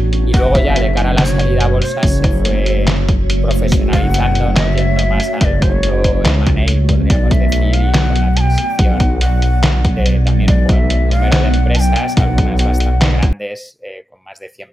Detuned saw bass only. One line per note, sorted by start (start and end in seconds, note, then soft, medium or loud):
0.00 0.32 A1 loud
0.34 1.17 F#1 medium
1.18 1.80 F#1 loud
2.03 2.44 F#1 loud
2.45 3.28 F#1 loud
3.29 3.70 F#1 medium
3.72 4.55 F#1 loud
4.56 5.18 F#1 loud
5.41 5.82 F#1 loud
5.83 6.24 F#1 loud
6.25 7.08 C#2 loud
7.10 7.93 B1 medium
7.94 8.56 B1 loud
8.79 9.20 B1 loud
9.21 10.04 B1 loud
10.06 10.46 B1 medium
10.48 11.31 B1 loud
11.32 11.94 B1 loud
12.17 12.58 B1 loud
12.59 13.21 B1 loud
13.23 13.33 A1 loud